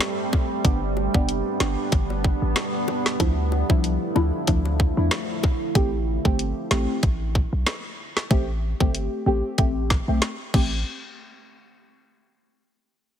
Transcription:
Already playing: G3 A3 C4
0.00 snare, closed hi-hat, high bongo
0.33 kick, high bongo, low bongo
0.64 G1 B3 D4 G4, kick, closed hi-hat
0.97 high bongo
1.14 F1 B3 D4 G4, kick
1.29 closed hi-hat
1.60 G1 B3 D4 G4, snare, high bongo, low bongo
1.92 G1, kick, closed hi-hat, high bongo
2.10 high bongo
2.24 kick
2.42 A1
2.56 snare, closed hi-hat, high bongo
2.88 high bongo, low bongo
3.06 snare
3.20 D2 D3 F3 A3 D4 E4, kick, closed hi-hat
3.52 high bongo
3.69 C2 F3 D4 E4, kick
3.84 closed hi-hat
4.15 D2 F3 D4 E4, high bongo, low bongo
4.47 D2 F3 D4 E4, kick, closed hi-hat, high bongo
4.65 high bongo
4.80 kick
4.97 E2 F3 D4 E4
5.11 cross-stick, snare, closed hi-hat, high bongo
5.43 kick, high bongo, low bongo
5.75 A1 A3 C4 G4, kick, closed hi-hat
6.25 G1 A3 C4 G4, kick
6.39 closed hi-hat
6.71 A1 A3 C4 G4, snare
7.03 A1, kick, closed hi-hat
7.35 kick
7.53 B1
7.67 snare, closed hi-hat
8.17 snare
8.30 A1 A3 C4 G4, kick, closed hi-hat
8.80 G1 A3 C4 G4, kick
8.95 closed hi-hat
9.26 A1 A3 C4 G4
9.58 A1 A3 C4 G4, kick, closed hi-hat
9.90 kick, snare
10.08 B1 A3 C4 G4
10.22 snare, closed hi-hat
10.54 A1 A3 C4 G4, kick, crash

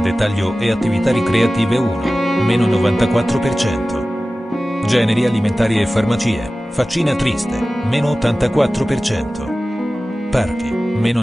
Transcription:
Already playing: A#3 C#4
0.12 A#3
0.20 G#3
0.81 F3 A#3
1.12 F#3 C#4
1.43 A#3
1.74 C#4
2.04 F3 C#4
2.36 F#3
2.51 B3
2.67 F#3
2.98 A#3
3.28 A#3 C#4
3.59 C#4
4.52 F3 C#4
4.83 G#3
4.98 B3
5.14 G#3
5.45 A#3
5.75 G#3 C#4
6.07 A#3
6.37 F3
6.99 F3 C#4
7.31 G#3
7.45 B3
7.61 A#3
7.91 A#3 C#4
8.23 F3 G#3
8.54 G#3 A#3
8.86 G#3
9.16 A#3
9.47 G#3 D#4
9.78 B3
9.94 F#3
10.10 G#3
10.40 A#3
10.71 F#3
11.02 G#3

